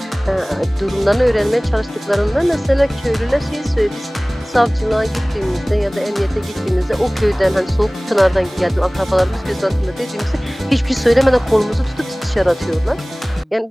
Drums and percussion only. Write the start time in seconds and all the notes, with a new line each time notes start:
0.01 closed hi-hat, shaker
0.13 kick, clap, closed hi-hat, ride, shaker
0.25 shaker
0.37 open hi-hat
0.51 closed hi-hat, shaker
0.63 kick, closed hi-hat, ride, shaker
0.76 closed hi-hat, shaker
0.88 cross-stick, open hi-hat
1.01 closed hi-hat, shaker
1.13 kick, clap, closed hi-hat, ride, shaker
1.27 cross-stick, closed hi-hat, shaker
1.38 open hi-hat
1.51 closed hi-hat, shaker
1.64 kick, closed hi-hat, ride, shaker
1.76 shaker
1.88 open hi-hat
2.02 closed hi-hat, shaker
2.14 kick, clap, closed hi-hat, ride, shaker
2.27 shaker
2.40 open hi-hat
2.52 closed hi-hat, shaker
2.65 kick, closed hi-hat, ride, shaker
2.78 closed hi-hat, shaker
2.90 cross-stick, open hi-hat
3.03 closed hi-hat, shaker
3.15 kick, clap, closed hi-hat, ride, shaker
3.29 cross-stick, closed hi-hat, shaker
3.40 open hi-hat
3.53 closed hi-hat, shaker
3.66 kick, closed hi-hat, ride, shaker
3.78 clap, closed hi-hat, shaker
3.91 open hi-hat
4.04 closed hi-hat, shaker
4.16 kick, clap, closed hi-hat, ride, shaker
4.29 closed hi-hat, shaker
4.40 open hi-hat
4.54 cross-stick, closed hi-hat, shaker
4.66 kick, closed hi-hat, ride, shaker
4.78 closed hi-hat, shaker
4.91 cross-stick, open hi-hat
5.04 open hi-hat, shaker
5.16 kick, clap, ride, shaker
5.30 cross-stick, closed hi-hat, shaker
5.41 open hi-hat
5.55 closed hi-hat, shaker
5.67 kick, closed hi-hat, ride, tambourine, high bongo, shaker
5.80 tambourine, shaker
5.92 open hi-hat, tambourine
6.05 closed hi-hat, tambourine, shaker
6.16 kick, clap, closed hi-hat, ride, tambourine, shaker
6.30 shaker
6.42 open hi-hat, tambourine, high bongo
6.56 closed hi-hat, tambourine, shaker
6.67 kick, closed hi-hat, ride, tambourine, shaker
6.81 closed hi-hat, tambourine, shaker
6.93 cross-stick, open hi-hat, tambourine
7.05 closed hi-hat, tambourine, high bongo, shaker
7.17 kick, clap, closed hi-hat, ride, tambourine, shaker
7.31 cross-stick, closed hi-hat, tambourine, shaker
7.44 open hi-hat, tambourine
7.57 closed hi-hat, tambourine, high conga, shaker
7.68 kick, closed hi-hat, ride, tambourine, high bongo, shaker
7.82 clap, tambourine, shaker
7.93 open hi-hat, tambourine, high bongo
8.07 closed hi-hat, tambourine, shaker
8.19 kick, clap, closed hi-hat, ride, tambourine, shaker
8.33 shaker
8.44 open hi-hat, tambourine, high bongo
8.57 closed hi-hat, tambourine, shaker
8.70 kick, closed hi-hat, ride, tambourine, shaker
8.82 closed hi-hat, tambourine, shaker
8.94 cross-stick, open hi-hat, tambourine, high conga
9.08 closed hi-hat, tambourine, shaker
9.19 kick, clap, closed hi-hat, ride, tambourine, shaker
9.33 cross-stick, closed hi-hat, tambourine, high conga, shaker
9.45 open hi-hat, tambourine, high conga
9.58 closed hi-hat, tambourine, high bongo, shaker
9.70 kick, closed hi-hat, ride, tambourine, high bongo, shaker
9.83 tambourine, shaker
9.96 open hi-hat, tambourine
10.09 closed hi-hat, tambourine, shaker
10.20 kick, clap, closed hi-hat, ride, tambourine, shaker
10.34 shaker
10.46 open hi-hat, tambourine, high bongo
10.60 closed hi-hat, tambourine, shaker
10.71 kick, closed hi-hat, ride, tambourine, shaker
10.84 closed hi-hat, tambourine, shaker
10.96 cross-stick, open hi-hat, tambourine
11.09 closed hi-hat, tambourine, high bongo, shaker
11.22 kick, clap, closed hi-hat, ride, tambourine, shaker
11.34 cross-stick, closed hi-hat, tambourine, shaker
11.47 open hi-hat, tambourine
11.60 closed hi-hat, tambourine, high conga, shaker
11.72 kick, closed hi-hat, ride, tambourine, high bongo, shaker
11.85 clap, tambourine, shaker
11.97 open hi-hat, tambourine, high bongo, high conga
12.11 closed hi-hat, tambourine, shaker
12.22 kick, clap, closed hi-hat, ride, tambourine, shaker
12.37 tambourine, shaker
12.48 open hi-hat, tambourine, high bongo
12.61 closed hi-hat, tambourine, shaker
12.72 kick, closed hi-hat, ride, tambourine, shaker
12.86 closed hi-hat, tambourine, shaker
12.98 cross-stick, open hi-hat, tambourine, high conga
13.11 open hi-hat, tambourine, shaker
13.23 kick, clap, ride, tambourine, shaker
13.36 cross-stick, closed hi-hat, tambourine, high conga, low conga, shaker